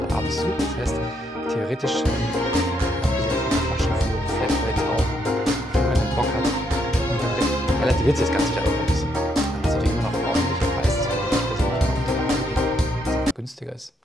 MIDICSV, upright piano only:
0, 0, Header, 1, 2, 480
1, 0, Start_track
1, 0, Tempo, 488202
1, 92, Time_signature, 4, 2, 24, 8
1, 13083, End_track
2, 0, Start_track
2, 0, Title_t, "Upright piano"
2, 0, Program_c, 0, 0
2, 91, Note_on_c, 0, 51, 61
2, 366, Note_on_c, 0, 58, 67
2, 367, Note_on_c, 0, 63, 64
2, 372, Note_on_c, 0, 70, 75
2, 374, Note_on_c, 0, 67, 63
2, 515, Note_off_c, 0, 58, 0
2, 515, Note_off_c, 0, 63, 0
2, 518, Note_off_c, 0, 70, 0
2, 519, Note_off_c, 0, 67, 0
2, 804, Note_off_c, 0, 51, 0
2, 849, Note_on_c, 0, 58, 67
2, 849, Note_on_c, 0, 63, 63
2, 850, Note_on_c, 0, 73, 77
2, 854, Note_on_c, 0, 67, 66
2, 997, Note_off_c, 0, 58, 0
2, 998, Note_off_c, 0, 63, 0
2, 998, Note_off_c, 0, 73, 0
2, 1000, Note_off_c, 0, 67, 0
2, 1327, Note_on_c, 0, 58, 64
2, 1327, Note_on_c, 0, 63, 59
2, 1328, Note_on_c, 0, 67, 62
2, 1331, Note_on_c, 0, 70, 77
2, 1401, Note_off_c, 0, 58, 0
2, 1401, Note_off_c, 0, 63, 0
2, 1402, Note_off_c, 0, 67, 0
2, 1404, Note_off_c, 0, 70, 0
2, 1429, Note_on_c, 0, 58, 78
2, 1432, Note_on_c, 0, 67, 67
2, 1433, Note_on_c, 0, 63, 66
2, 1436, Note_on_c, 0, 70, 82
2, 1541, Note_on_c, 0, 75, 66
2, 1593, Note_off_c, 0, 58, 0
2, 1594, Note_off_c, 0, 67, 0
2, 1595, Note_off_c, 0, 63, 0
2, 1596, Note_off_c, 0, 70, 0
2, 1789, Note_off_c, 0, 75, 0
2, 1801, Note_on_c, 0, 58, 78
2, 1802, Note_on_c, 0, 63, 68
2, 1803, Note_on_c, 0, 67, 70
2, 1804, Note_on_c, 0, 79, 63
2, 1809, Note_on_c, 0, 72, 87
2, 1879, Note_off_c, 0, 58, 0
2, 1880, Note_off_c, 0, 63, 0
2, 1880, Note_off_c, 0, 67, 0
2, 1883, Note_off_c, 0, 72, 0
2, 1907, Note_on_c, 0, 58, 70
2, 1907, Note_on_c, 0, 63, 67
2, 1908, Note_on_c, 0, 67, 66
2, 1915, Note_on_c, 0, 72, 76
2, 2003, Note_off_c, 0, 79, 0
2, 2016, Note_off_c, 0, 58, 0
2, 2016, Note_off_c, 0, 63, 0
2, 2016, Note_off_c, 0, 67, 0
2, 2020, Note_off_c, 0, 72, 0
2, 2027, Note_on_c, 0, 46, 64
2, 2300, Note_on_c, 0, 61, 77
2, 2300, Note_on_c, 0, 65, 63
2, 2302, Note_on_c, 0, 68, 64
2, 2302, Note_on_c, 0, 70, 69
2, 2305, Note_on_c, 0, 72, 79
2, 2369, Note_off_c, 0, 61, 0
2, 2369, Note_off_c, 0, 65, 0
2, 2370, Note_off_c, 0, 68, 0
2, 2370, Note_off_c, 0, 70, 0
2, 2371, Note_off_c, 0, 72, 0
2, 2398, Note_on_c, 0, 61, 60
2, 2400, Note_on_c, 0, 65, 61
2, 2401, Note_on_c, 0, 68, 58
2, 2403, Note_on_c, 0, 72, 68
2, 2404, Note_on_c, 0, 70, 61
2, 2558, Note_off_c, 0, 61, 0
2, 2559, Note_off_c, 0, 65, 0
2, 2560, Note_off_c, 0, 68, 0
2, 2561, Note_off_c, 0, 70, 0
2, 2561, Note_off_c, 0, 72, 0
2, 2733, Note_off_c, 0, 46, 0
2, 2770, Note_on_c, 0, 61, 73
2, 2771, Note_on_c, 0, 68, 66
2, 2771, Note_on_c, 0, 70, 66
2, 2773, Note_on_c, 0, 65, 63
2, 2774, Note_on_c, 0, 72, 84
2, 2919, Note_off_c, 0, 61, 0
2, 2920, Note_off_c, 0, 68, 0
2, 2920, Note_off_c, 0, 70, 0
2, 2921, Note_off_c, 0, 65, 0
2, 2921, Note_off_c, 0, 72, 0
2, 2987, Note_on_c, 0, 48, 60
2, 3248, Note_on_c, 0, 61, 74
2, 3249, Note_on_c, 0, 67, 65
2, 3250, Note_on_c, 0, 64, 64
2, 3250, Note_on_c, 0, 70, 63
2, 3250, Note_on_c, 0, 72, 76
2, 3398, Note_off_c, 0, 61, 0
2, 3399, Note_off_c, 0, 67, 0
2, 3399, Note_off_c, 0, 70, 0
2, 3399, Note_off_c, 0, 72, 0
2, 3400, Note_off_c, 0, 64, 0
2, 3692, Note_off_c, 0, 48, 0
2, 3730, Note_on_c, 0, 64, 62
2, 3732, Note_on_c, 0, 61, 77
2, 3736, Note_on_c, 0, 67, 68
2, 3736, Note_on_c, 0, 72, 78
2, 3737, Note_on_c, 0, 70, 70
2, 3804, Note_off_c, 0, 64, 0
2, 3805, Note_off_c, 0, 61, 0
2, 3807, Note_off_c, 0, 67, 0
2, 3807, Note_off_c, 0, 72, 0
2, 3808, Note_off_c, 0, 70, 0
2, 3833, Note_on_c, 0, 61, 66
2, 3840, Note_on_c, 0, 70, 61
2, 3841, Note_on_c, 0, 64, 65
2, 3841, Note_on_c, 0, 67, 59
2, 3845, Note_on_c, 0, 73, 75
2, 3939, Note_off_c, 0, 61, 0
2, 3942, Note_off_c, 0, 70, 0
2, 3943, Note_off_c, 0, 64, 0
2, 3943, Note_off_c, 0, 67, 0
2, 3945, Note_off_c, 0, 73, 0
2, 4213, Note_on_c, 0, 65, 66
2, 4218, Note_on_c, 0, 67, 68
2, 4219, Note_on_c, 0, 63, 69
2, 4220, Note_on_c, 0, 68, 68
2, 4224, Note_on_c, 0, 70, 85
2, 4285, Note_off_c, 0, 65, 0
2, 4288, Note_off_c, 0, 67, 0
2, 4289, Note_off_c, 0, 63, 0
2, 4289, Note_off_c, 0, 68, 0
2, 4291, Note_off_c, 0, 70, 0
2, 4325, Note_on_c, 0, 63, 78
2, 4326, Note_on_c, 0, 68, 69
2, 4329, Note_on_c, 0, 65, 70
2, 4329, Note_on_c, 0, 72, 84
2, 4330, Note_on_c, 0, 67, 73
2, 4481, Note_off_c, 0, 63, 0
2, 4482, Note_off_c, 0, 68, 0
2, 4483, Note_off_c, 0, 65, 0
2, 4483, Note_off_c, 0, 72, 0
2, 4484, Note_off_c, 0, 67, 0
2, 4690, Note_on_c, 0, 63, 91
2, 4692, Note_on_c, 0, 65, 78
2, 4692, Note_on_c, 0, 67, 78
2, 4694, Note_on_c, 0, 68, 79
2, 4698, Note_on_c, 0, 70, 102
2, 4839, Note_off_c, 0, 63, 0
2, 4840, Note_off_c, 0, 65, 0
2, 4840, Note_off_c, 0, 67, 0
2, 4841, Note_off_c, 0, 68, 0
2, 4843, Note_off_c, 0, 70, 0
2, 4904, Note_on_c, 0, 44, 78
2, 5165, Note_on_c, 0, 60, 91
2, 5168, Note_on_c, 0, 66, 75
2, 5168, Note_on_c, 0, 68, 78
2, 5170, Note_on_c, 0, 65, 79
2, 5174, Note_on_c, 0, 70, 100
2, 5316, Note_off_c, 0, 60, 0
2, 5317, Note_off_c, 0, 68, 0
2, 5318, Note_off_c, 0, 66, 0
2, 5319, Note_off_c, 0, 65, 0
2, 5321, Note_off_c, 0, 70, 0
2, 5609, Note_off_c, 0, 44, 0
2, 5649, Note_on_c, 0, 60, 88
2, 5650, Note_on_c, 0, 65, 86
2, 5650, Note_on_c, 0, 66, 86
2, 5650, Note_on_c, 0, 72, 90
2, 5653, Note_on_c, 0, 68, 83
2, 5723, Note_off_c, 0, 60, 0
2, 5723, Note_off_c, 0, 65, 0
2, 5723, Note_off_c, 0, 66, 0
2, 5723, Note_off_c, 0, 72, 0
2, 5724, Note_off_c, 0, 68, 0
2, 5739, Note_on_c, 0, 60, 66
2, 5741, Note_on_c, 0, 66, 56
2, 5743, Note_on_c, 0, 65, 60
2, 5744, Note_on_c, 0, 68, 62
2, 5746, Note_on_c, 0, 72, 76
2, 5851, Note_off_c, 0, 60, 0
2, 5852, Note_off_c, 0, 66, 0
2, 5852, Note_on_c, 0, 49, 67
2, 5853, Note_off_c, 0, 65, 0
2, 5854, Note_off_c, 0, 68, 0
2, 5855, Note_off_c, 0, 72, 0
2, 6121, Note_on_c, 0, 60, 76
2, 6123, Note_on_c, 0, 65, 71
2, 6125, Note_on_c, 0, 61, 67
2, 6125, Note_on_c, 0, 68, 68
2, 6126, Note_on_c, 0, 72, 81
2, 6198, Note_off_c, 0, 60, 0
2, 6199, Note_off_c, 0, 65, 0
2, 6200, Note_off_c, 0, 61, 0
2, 6200, Note_off_c, 0, 68, 0
2, 6201, Note_off_c, 0, 72, 0
2, 6224, Note_on_c, 0, 60, 65
2, 6226, Note_on_c, 0, 61, 57
2, 6226, Note_on_c, 0, 68, 57
2, 6227, Note_on_c, 0, 65, 63
2, 6228, Note_on_c, 0, 72, 70
2, 6390, Note_off_c, 0, 60, 0
2, 6391, Note_off_c, 0, 61, 0
2, 6391, Note_off_c, 0, 65, 0
2, 6391, Note_off_c, 0, 68, 0
2, 6392, Note_off_c, 0, 72, 0
2, 6562, Note_off_c, 0, 49, 0
2, 6595, Note_on_c, 0, 61, 72
2, 6598, Note_on_c, 0, 60, 69
2, 6599, Note_on_c, 0, 65, 71
2, 6599, Note_on_c, 0, 68, 64
2, 6603, Note_on_c, 0, 70, 88
2, 6750, Note_off_c, 0, 61, 0
2, 6751, Note_off_c, 0, 60, 0
2, 6752, Note_off_c, 0, 65, 0
2, 6752, Note_off_c, 0, 68, 0
2, 6754, Note_off_c, 0, 70, 0
2, 7067, Note_on_c, 0, 60, 72
2, 7073, Note_on_c, 0, 61, 67
2, 7074, Note_on_c, 0, 65, 63
2, 7075, Note_on_c, 0, 68, 65
2, 7079, Note_on_c, 0, 75, 81
2, 7226, Note_off_c, 0, 60, 0
2, 7229, Note_off_c, 0, 61, 0
2, 7229, Note_off_c, 0, 65, 0
2, 7229, Note_off_c, 0, 68, 0
2, 7232, Note_off_c, 0, 75, 0
2, 7554, Note_on_c, 0, 60, 76
2, 7557, Note_on_c, 0, 61, 70
2, 7560, Note_on_c, 0, 65, 73
2, 7562, Note_on_c, 0, 68, 68
2, 7565, Note_on_c, 0, 72, 86
2, 7633, Note_off_c, 0, 60, 0
2, 7635, Note_off_c, 0, 61, 0
2, 7636, Note_off_c, 0, 65, 0
2, 7637, Note_off_c, 0, 68, 0
2, 7639, Note_off_c, 0, 72, 0
2, 7659, Note_on_c, 0, 60, 61
2, 7663, Note_on_c, 0, 61, 59
2, 7665, Note_on_c, 0, 65, 60
2, 7666, Note_on_c, 0, 68, 62
2, 7668, Note_on_c, 0, 73, 73
2, 7767, Note_on_c, 0, 51, 69
2, 7769, Note_off_c, 0, 60, 0
2, 7771, Note_off_c, 0, 61, 0
2, 7772, Note_off_c, 0, 65, 0
2, 7773, Note_off_c, 0, 68, 0
2, 7774, Note_off_c, 0, 73, 0
2, 8038, Note_on_c, 0, 61, 80
2, 8039, Note_on_c, 0, 63, 68
2, 8041, Note_on_c, 0, 68, 70
2, 8041, Note_on_c, 0, 70, 71
2, 8045, Note_on_c, 0, 73, 85
2, 8115, Note_off_c, 0, 61, 0
2, 8116, Note_off_c, 0, 63, 0
2, 8116, Note_off_c, 0, 68, 0
2, 8116, Note_off_c, 0, 70, 0
2, 8118, Note_off_c, 0, 73, 0
2, 8142, Note_on_c, 0, 61, 80
2, 8147, Note_on_c, 0, 63, 74
2, 8148, Note_on_c, 0, 73, 87
2, 8149, Note_on_c, 0, 68, 70
2, 8150, Note_on_c, 0, 70, 78
2, 8307, Note_off_c, 0, 61, 0
2, 8309, Note_off_c, 0, 63, 0
2, 8310, Note_off_c, 0, 68, 0
2, 8310, Note_off_c, 0, 70, 0
2, 8310, Note_off_c, 0, 73, 0
2, 8478, Note_off_c, 0, 51, 0
2, 8508, Note_on_c, 0, 61, 89
2, 8508, Note_on_c, 0, 63, 81
2, 8510, Note_on_c, 0, 68, 79
2, 8513, Note_on_c, 0, 72, 90
2, 8515, Note_on_c, 0, 70, 78
2, 8665, Note_off_c, 0, 61, 0
2, 8665, Note_off_c, 0, 63, 0
2, 8666, Note_off_c, 0, 68, 0
2, 8667, Note_off_c, 0, 72, 0
2, 8668, Note_off_c, 0, 70, 0
2, 8727, Note_on_c, 0, 51, 74
2, 8992, Note_on_c, 0, 70, 76
2, 8993, Note_on_c, 0, 63, 84
2, 8993, Note_on_c, 0, 82, 65
2, 8994, Note_on_c, 0, 67, 80
2, 8995, Note_on_c, 0, 65, 77
2, 8996, Note_on_c, 0, 73, 87
2, 9146, Note_off_c, 0, 70, 0
2, 9147, Note_off_c, 0, 63, 0
2, 9147, Note_off_c, 0, 67, 0
2, 9148, Note_off_c, 0, 65, 0
2, 9148, Note_off_c, 0, 73, 0
2, 9193, Note_off_c, 0, 82, 0
2, 9209, Note_on_c, 0, 79, 72
2, 9437, Note_off_c, 0, 51, 0
2, 9459, Note_off_c, 0, 79, 0
2, 9469, Note_on_c, 0, 63, 83
2, 9473, Note_on_c, 0, 65, 82
2, 9475, Note_on_c, 0, 67, 75
2, 9476, Note_on_c, 0, 70, 78
2, 9477, Note_on_c, 0, 75, 103
2, 9549, Note_off_c, 0, 63, 0
2, 9551, Note_off_c, 0, 65, 0
2, 9552, Note_off_c, 0, 67, 0
2, 9552, Note_off_c, 0, 70, 0
2, 9554, Note_off_c, 0, 75, 0
2, 9580, Note_on_c, 0, 63, 60
2, 9581, Note_on_c, 0, 67, 57
2, 9584, Note_on_c, 0, 65, 61
2, 9586, Note_on_c, 0, 70, 58
2, 9591, Note_on_c, 0, 72, 73
2, 9688, Note_off_c, 0, 63, 0
2, 9689, Note_off_c, 0, 67, 0
2, 9690, Note_off_c, 0, 65, 0
2, 9691, Note_off_c, 0, 70, 0
2, 9693, Note_off_c, 0, 72, 0
2, 9693, Note_on_c, 0, 46, 67
2, 9962, Note_on_c, 0, 61, 74
2, 9962, Note_on_c, 0, 65, 70
2, 9962, Note_on_c, 0, 68, 67
2, 9967, Note_on_c, 0, 70, 64
2, 9968, Note_on_c, 0, 72, 77
2, 10035, Note_off_c, 0, 61, 0
2, 10035, Note_off_c, 0, 65, 0
2, 10036, Note_off_c, 0, 68, 0
2, 10038, Note_off_c, 0, 70, 0
2, 10038, Note_off_c, 0, 72, 0
2, 10059, Note_on_c, 0, 61, 67
2, 10063, Note_on_c, 0, 65, 59
2, 10063, Note_on_c, 0, 68, 58
2, 10063, Note_on_c, 0, 70, 60
2, 10068, Note_on_c, 0, 72, 67
2, 10223, Note_off_c, 0, 61, 0
2, 10225, Note_off_c, 0, 70, 0
2, 10226, Note_off_c, 0, 65, 0
2, 10226, Note_off_c, 0, 68, 0
2, 10228, Note_off_c, 0, 72, 0
2, 10399, Note_off_c, 0, 46, 0
2, 10434, Note_on_c, 0, 65, 73
2, 10435, Note_on_c, 0, 68, 64
2, 10437, Note_on_c, 0, 61, 68
2, 10439, Note_on_c, 0, 70, 62
2, 10442, Note_on_c, 0, 72, 80
2, 10586, Note_off_c, 0, 65, 0
2, 10587, Note_off_c, 0, 61, 0
2, 10587, Note_off_c, 0, 68, 0
2, 10589, Note_off_c, 0, 70, 0
2, 10590, Note_off_c, 0, 72, 0
2, 10648, Note_on_c, 0, 43, 58
2, 10904, Note_on_c, 0, 62, 73
2, 10907, Note_on_c, 0, 67, 66
2, 10909, Note_on_c, 0, 74, 72
2, 10910, Note_on_c, 0, 65, 66
2, 10910, Note_on_c, 0, 71, 65
2, 11061, Note_off_c, 0, 62, 0
2, 11062, Note_off_c, 0, 67, 0
2, 11063, Note_off_c, 0, 74, 0
2, 11064, Note_off_c, 0, 65, 0
2, 11064, Note_off_c, 0, 71, 0
2, 11357, Note_off_c, 0, 43, 0
2, 11395, Note_on_c, 0, 62, 73
2, 11395, Note_on_c, 0, 67, 68
2, 11396, Note_on_c, 0, 65, 65
2, 11399, Note_on_c, 0, 71, 70
2, 11399, Note_on_c, 0, 74, 82
2, 11471, Note_off_c, 0, 62, 0
2, 11471, Note_off_c, 0, 67, 0
2, 11472, Note_off_c, 0, 65, 0
2, 11473, Note_off_c, 0, 71, 0
2, 11473, Note_off_c, 0, 74, 0
2, 11509, Note_on_c, 0, 62, 68
2, 11509, Note_on_c, 0, 67, 64
2, 11511, Note_on_c, 0, 65, 58
2, 11511, Note_on_c, 0, 71, 64
2, 11511, Note_on_c, 0, 76, 73
2, 11611, Note_off_c, 0, 62, 0
2, 11611, Note_off_c, 0, 67, 0
2, 11612, Note_off_c, 0, 65, 0
2, 11612, Note_off_c, 0, 71, 0
2, 11612, Note_off_c, 0, 76, 0
2, 11614, Note_on_c, 0, 48, 69
2, 11873, Note_on_c, 0, 60, 77
2, 11878, Note_on_c, 0, 63, 67
2, 11878, Note_on_c, 0, 72, 82
2, 11880, Note_on_c, 0, 67, 74
2, 11880, Note_on_c, 0, 70, 65
2, 11950, Note_off_c, 0, 60, 0
2, 11952, Note_off_c, 0, 63, 0
2, 11952, Note_off_c, 0, 72, 0
2, 11953, Note_off_c, 0, 67, 0
2, 11953, Note_off_c, 0, 70, 0
2, 11976, Note_on_c, 0, 60, 77
2, 11977, Note_on_c, 0, 63, 72
2, 11977, Note_on_c, 0, 67, 65
2, 11982, Note_on_c, 0, 70, 74
2, 11984, Note_on_c, 0, 72, 86
2, 12141, Note_off_c, 0, 60, 0
2, 12142, Note_off_c, 0, 63, 0
2, 12142, Note_off_c, 0, 67, 0
2, 12144, Note_off_c, 0, 70, 0
2, 12145, Note_off_c, 0, 72, 0
2, 12319, Note_off_c, 0, 48, 0
2, 12352, Note_on_c, 0, 67, 85
2, 12354, Note_on_c, 0, 60, 86
2, 12356, Note_on_c, 0, 70, 83
2, 12358, Note_on_c, 0, 63, 84
2, 12358, Note_on_c, 0, 72, 98
2, 12504, Note_off_c, 0, 67, 0
2, 12505, Note_off_c, 0, 60, 0
2, 12506, Note_off_c, 0, 70, 0
2, 12507, Note_off_c, 0, 63, 0
2, 12507, Note_off_c, 0, 72, 0
2, 12839, Note_on_c, 0, 60, 84
2, 12843, Note_on_c, 0, 63, 80
2, 12845, Note_on_c, 0, 70, 81
2, 12847, Note_on_c, 0, 67, 77
2, 12847, Note_on_c, 0, 75, 90
2, 12988, Note_off_c, 0, 60, 0
2, 12990, Note_off_c, 0, 63, 0
2, 12991, Note_off_c, 0, 70, 0
2, 12992, Note_off_c, 0, 67, 0
2, 12992, Note_off_c, 0, 75, 0
2, 13083, End_track
0, 0, End_of_file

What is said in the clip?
dann abends zu. Das heißt, theoretisch, ähm, abgesehen von der Flaschenfüllung, Flatrate tauchen, wenn man den Bock hat. Und dann re relativiert sich das Ganze wieder irgendwo ein bisschen. Ähm, Das ist natürlich immer noch ordentlicher Preis, deswegen würde ich persönlich immer unter der Woche gehen, weil es einfach günstiger ist.